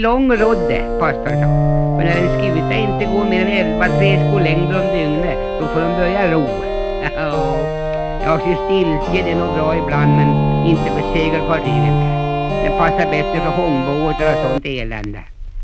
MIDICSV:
0, 0, Header, 1, 5, 480
1, 0, Start_track
1, 0, Tempo, 868307
1, 217, Time_signature, 4, 2, 24, 8
1, 3575, Tempo, 859599
1, 8104, End_track
2, 0, Start_track
2, 0, Title_t, "Flute"
2, 0, Program_c, 0, 73
2, 215, Note_on_c, 0, 74, 62
2, 337, Note_on_c, 0, 70, 59
2, 345, Note_off_c, 0, 74, 0
2, 570, Note_off_c, 0, 70, 0
2, 574, Note_on_c, 0, 72, 56
2, 691, Note_off_c, 0, 72, 0
2, 694, Note_on_c, 0, 74, 64
2, 812, Note_on_c, 0, 75, 59
2, 820, Note_off_c, 0, 74, 0
2, 1053, Note_off_c, 0, 75, 0
2, 1056, Note_on_c, 0, 77, 59
2, 1165, Note_off_c, 0, 77, 0
2, 1168, Note_on_c, 0, 75, 63
2, 1408, Note_off_c, 0, 75, 0
2, 1415, Note_on_c, 0, 77, 62
2, 1533, Note_on_c, 0, 79, 58
2, 1541, Note_off_c, 0, 77, 0
2, 1655, Note_on_c, 0, 77, 60
2, 1663, Note_off_c, 0, 79, 0
2, 1897, Note_on_c, 0, 75, 65
2, 1906, Note_off_c, 0, 77, 0
2, 2133, Note_off_c, 0, 75, 0
2, 2137, Note_on_c, 0, 74, 68
2, 2260, Note_on_c, 0, 75, 61
2, 2268, Note_off_c, 0, 74, 0
2, 2370, Note_on_c, 0, 77, 64
2, 2378, Note_off_c, 0, 75, 0
2, 2490, Note_off_c, 0, 77, 0
2, 2493, Note_on_c, 0, 75, 61
2, 2526, Note_off_c, 0, 75, 0
2, 2616, Note_on_c, 0, 74, 66
2, 2858, Note_on_c, 0, 72, 65
2, 2866, Note_off_c, 0, 74, 0
2, 3099, Note_on_c, 0, 70, 66
2, 3107, Note_off_c, 0, 72, 0
2, 3217, Note_on_c, 0, 74, 68
2, 3225, Note_off_c, 0, 70, 0
2, 3454, Note_on_c, 0, 72, 59
2, 3462, Note_off_c, 0, 74, 0
2, 3565, Note_on_c, 0, 74, 61
2, 3573, Note_off_c, 0, 72, 0
2, 3687, Note_on_c, 0, 75, 62
2, 3695, Note_off_c, 0, 74, 0
2, 3823, Note_off_c, 0, 75, 0
2, 3935, Note_on_c, 0, 74, 59
2, 4046, Note_off_c, 0, 74, 0
2, 4049, Note_on_c, 0, 79, 75
2, 4171, Note_on_c, 0, 75, 68
2, 4180, Note_off_c, 0, 79, 0
2, 4416, Note_on_c, 0, 77, 63
2, 4425, Note_off_c, 0, 75, 0
2, 4531, Note_off_c, 0, 77, 0
2, 4535, Note_on_c, 0, 79, 73
2, 4650, Note_on_c, 0, 81, 67
2, 4658, Note_off_c, 0, 79, 0
2, 4898, Note_on_c, 0, 82, 64
2, 4907, Note_off_c, 0, 81, 0
2, 5016, Note_on_c, 0, 80, 72
2, 5024, Note_off_c, 0, 82, 0
2, 5259, Note_on_c, 0, 81, 73
2, 5267, Note_off_c, 0, 80, 0
2, 5379, Note_on_c, 0, 82, 67
2, 5387, Note_off_c, 0, 81, 0
2, 5492, Note_off_c, 0, 82, 0
2, 5495, Note_on_c, 0, 81, 68
2, 5734, Note_off_c, 0, 81, 0
2, 5741, Note_on_c, 0, 80, 74
2, 5977, Note_off_c, 0, 80, 0
2, 5983, Note_on_c, 0, 79, 80
2, 6105, Note_on_c, 0, 81, 72
2, 6114, Note_off_c, 0, 79, 0
2, 6231, Note_on_c, 0, 82, 70
2, 6239, Note_off_c, 0, 81, 0
2, 6347, Note_on_c, 0, 81, 65
2, 6355, Note_off_c, 0, 82, 0
2, 6466, Note_on_c, 0, 79, 73
2, 6474, Note_off_c, 0, 81, 0
2, 6711, Note_on_c, 0, 77, 75
2, 6719, Note_off_c, 0, 79, 0
2, 6937, Note_off_c, 0, 77, 0
2, 6940, Note_on_c, 0, 75, 80
2, 7064, Note_on_c, 0, 79, 76
2, 7073, Note_off_c, 0, 75, 0
2, 7305, Note_on_c, 0, 77, 65
2, 7314, Note_off_c, 0, 79, 0
2, 7424, Note_on_c, 0, 79, 71
2, 7432, Note_off_c, 0, 77, 0
2, 7542, Note_off_c, 0, 79, 0
2, 7544, Note_on_c, 0, 81, 79
2, 7675, Note_off_c, 0, 81, 0
2, 7781, Note_on_c, 0, 79, 70
2, 7889, Note_off_c, 0, 79, 0
2, 7893, Note_on_c, 0, 75, 81
2, 8020, Note_on_c, 0, 72, 71
2, 8028, Note_off_c, 0, 75, 0
2, 8104, Note_off_c, 0, 72, 0
2, 8104, End_track
3, 0, Start_track
3, 0, Title_t, "Violin"
3, 0, Program_c, 1, 40
3, 1170, Note_on_c, 1, 72, 61
3, 1654, Note_on_c, 1, 69, 55
3, 1662, Note_off_c, 1, 72, 0
3, 2131, Note_off_c, 1, 69, 0
3, 2134, Note_on_c, 1, 65, 55
3, 3094, Note_on_c, 1, 67, 57
3, 3102, Note_off_c, 1, 65, 0
3, 3581, Note_on_c, 1, 65, 58
3, 3590, Note_off_c, 1, 67, 0
3, 4052, Note_off_c, 1, 65, 0
3, 4055, Note_on_c, 1, 63, 50
3, 4542, Note_on_c, 1, 67, 53
3, 4551, Note_off_c, 1, 63, 0
3, 5014, Note_off_c, 1, 67, 0
3, 5017, Note_on_c, 1, 65, 57
3, 5490, Note_off_c, 1, 65, 0
3, 5502, Note_on_c, 1, 65, 66
3, 8104, Note_off_c, 1, 65, 0
3, 8104, End_track
4, 0, Start_track
4, 0, Title_t, "Harpsichord"
4, 0, Program_c, 2, 6
4, 194, Note_on_c, 2, 62, 38
4, 204, Note_on_c, 2, 65, 37
4, 212, Note_on_c, 2, 70, 39
4, 218, Note_on_c, 2, 46, 42
4, 678, Note_off_c, 2, 46, 0
4, 705, Note_on_c, 2, 50, 37
4, 1145, Note_off_c, 2, 62, 0
4, 1150, Note_off_c, 2, 65, 0
4, 1154, Note_off_c, 2, 70, 0
4, 1158, Note_on_c, 2, 60, 34
4, 1159, Note_off_c, 2, 50, 0
4, 1166, Note_on_c, 2, 63, 35
4, 1176, Note_on_c, 2, 69, 38
4, 1184, Note_on_c, 2, 48, 39
4, 1640, Note_off_c, 2, 48, 0
4, 1661, Note_on_c, 2, 45, 40
4, 2108, Note_off_c, 2, 60, 0
4, 2112, Note_off_c, 2, 63, 0
4, 2114, Note_on_c, 2, 58, 37
4, 2117, Note_off_c, 2, 69, 0
4, 2118, Note_off_c, 2, 45, 0
4, 2122, Note_on_c, 2, 65, 38
4, 2129, Note_on_c, 2, 70, 37
4, 2140, Note_on_c, 2, 50, 43
4, 2596, Note_off_c, 2, 50, 0
4, 2616, Note_on_c, 2, 55, 37
4, 3075, Note_off_c, 2, 55, 0
4, 3098, Note_off_c, 2, 58, 0
4, 3105, Note_on_c, 2, 58, 41
4, 3558, Note_off_c, 2, 58, 0
4, 3577, Note_on_c, 2, 55, 43
4, 3882, Note_off_c, 2, 55, 0
4, 4028, Note_off_c, 2, 65, 0
4, 4032, Note_off_c, 2, 70, 0
4, 4045, Note_on_c, 2, 63, 41
4, 4054, Note_on_c, 2, 70, 38
4, 4061, Note_on_c, 2, 51, 43
4, 4519, Note_off_c, 2, 51, 0
4, 4546, Note_on_c, 2, 55, 39
4, 4992, Note_off_c, 2, 63, 0
4, 4995, Note_on_c, 2, 56, 39
4, 4996, Note_off_c, 2, 70, 0
4, 5002, Note_off_c, 2, 55, 0
4, 5004, Note_on_c, 2, 62, 39
4, 5013, Note_on_c, 2, 74, 40
4, 5022, Note_on_c, 2, 41, 44
4, 5480, Note_off_c, 2, 41, 0
4, 5498, Note_on_c, 2, 38, 46
4, 5947, Note_off_c, 2, 56, 0
4, 5951, Note_off_c, 2, 62, 0
4, 5956, Note_off_c, 2, 74, 0
4, 5958, Note_off_c, 2, 38, 0
4, 5960, Note_on_c, 2, 58, 43
4, 5968, Note_on_c, 2, 63, 41
4, 5973, Note_on_c, 2, 70, 41
4, 5981, Note_on_c, 2, 43, 46
4, 6437, Note_off_c, 2, 58, 0
4, 6439, Note_off_c, 2, 43, 0
4, 6468, Note_on_c, 2, 50, 41
4, 6920, Note_off_c, 2, 50, 0
4, 6941, Note_on_c, 2, 55, 47
4, 7397, Note_off_c, 2, 55, 0
4, 7420, Note_on_c, 2, 53, 45
4, 7722, Note_off_c, 2, 53, 0
4, 7868, Note_off_c, 2, 63, 0
4, 7871, Note_off_c, 2, 70, 0
4, 7885, Note_on_c, 2, 63, 44
4, 7893, Note_on_c, 2, 70, 44
4, 7901, Note_on_c, 2, 51, 47
4, 8104, Note_off_c, 2, 51, 0
4, 8104, Note_off_c, 2, 63, 0
4, 8104, Note_off_c, 2, 70, 0
4, 8104, End_track
5, 0, Start_track
5, 0, Title_t, "Bassoon"
5, 0, Program_c, 3, 70
5, 214, Note_on_c, 3, 46, 51
5, 676, Note_off_c, 3, 46, 0
5, 696, Note_on_c, 3, 50, 49
5, 1167, Note_off_c, 3, 50, 0
5, 1175, Note_on_c, 3, 48, 53
5, 1662, Note_on_c, 3, 45, 46
5, 1671, Note_off_c, 3, 48, 0
5, 2138, Note_off_c, 3, 45, 0
5, 2141, Note_on_c, 3, 50, 48
5, 2610, Note_off_c, 3, 50, 0
5, 2615, Note_on_c, 3, 55, 47
5, 3087, Note_off_c, 3, 55, 0
5, 3102, Note_on_c, 3, 58, 50
5, 3569, Note_off_c, 3, 58, 0
5, 3580, Note_on_c, 3, 55, 50
5, 3899, Note_off_c, 3, 55, 0
5, 4058, Note_on_c, 3, 51, 57
5, 4518, Note_off_c, 3, 51, 0
5, 4539, Note_on_c, 3, 55, 52
5, 5011, Note_off_c, 3, 55, 0
5, 5021, Note_on_c, 3, 41, 55
5, 5492, Note_off_c, 3, 41, 0
5, 5502, Note_on_c, 3, 38, 54
5, 5981, Note_on_c, 3, 43, 52
5, 5990, Note_off_c, 3, 38, 0
5, 6453, Note_off_c, 3, 43, 0
5, 6457, Note_on_c, 3, 50, 57
5, 6927, Note_off_c, 3, 50, 0
5, 6940, Note_on_c, 3, 55, 59
5, 7410, Note_off_c, 3, 55, 0
5, 7417, Note_on_c, 3, 53, 57
5, 7737, Note_off_c, 3, 53, 0
5, 7902, Note_on_c, 3, 51, 62
5, 8104, Note_off_c, 3, 51, 0
5, 8104, End_track
0, 0, End_of_file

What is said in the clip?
lång rodde, pastorn sa han. För när en skuta inte går mer än elva längre om dygnet, då får de börja ro. Ja, så stiltje det är nog bra ibland, men inte för segelfartyg inte. Den passar bättre för hångbåtar och sånt elände.